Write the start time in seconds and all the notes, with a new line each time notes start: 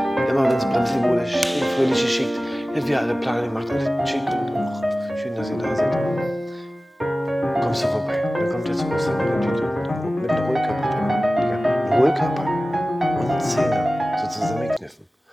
Already playing: G3 A#3 D4 G4 G5 A5 A#5
0.04 G4
0.17 C3 C5
0.32 C4
0.45 A#3 E5
0.61 G3
0.74 A#3 F5
0.89 C4
1.03 F3 D#5
1.19 F4
1.33 C4 D5
1.48 A3
1.62 C4 C5
1.78 F4
1.91 A#3 A#4
2.08 F4
2.22 D4
2.37 A#3
2.52 D4
2.68 F4
2.82 A#3
2.97 D4
3.12 A#3
3.27 D4
3.42 A#3
3.57 F4
3.69 C#3 C#4 C#5
3.85 D#5
3.98 C3 F5
4.27 A#2 F#5
4.55 G#2 F5
4.83 D#5
5.10 C#5
5.38 A2 D#4
5.52 A#2
5.64 C3 C5
5.78 C#3 D#5
5.91 D#3 C#5
6.05 F3
6.18 C5
7.00 C#3 C#4 A#4
7.28 C#5
7.43 C3
7.56 A#2 F5
7.70 C3
7.83 C#3 D#5
8.09 C#5
8.24 D#3
8.35 F3 C5
8.51 F#3
8.65 F3 C#4
8.79 D#3
8.91 C#3 A#4
9.06 C3
9.20 A#2 C5
9.35 G#2
9.47 A#2 A#4
9.62 C3
9.76 C#3
9.89 D#3
10.03 F3
10.17 F#3
10.29 D#3 C4 D#5
10.55 F#5
10.70 C#3
10.83 C3 G#5
10.98 G#2
11.09 A2 F#5
11.23 D#5
11.36 A#2 F5
11.64 C3 D#5
11.91 C#3 C#4 F5
12.06 F#5
12.19 D#3 G#5
12.47 F3 A#5
12.73 F#3 G#5
12.88 F3
13.01 D#3 F#5
13.15 C#3
13.29 C3 F5
13.44 A#2
13.57 D#3 C4 D#5
13.72 F#5
13.85 F5
14.00 G#5
14.13 F#5
14.41 D#3 F5
14.56 C#5
14.70 D#5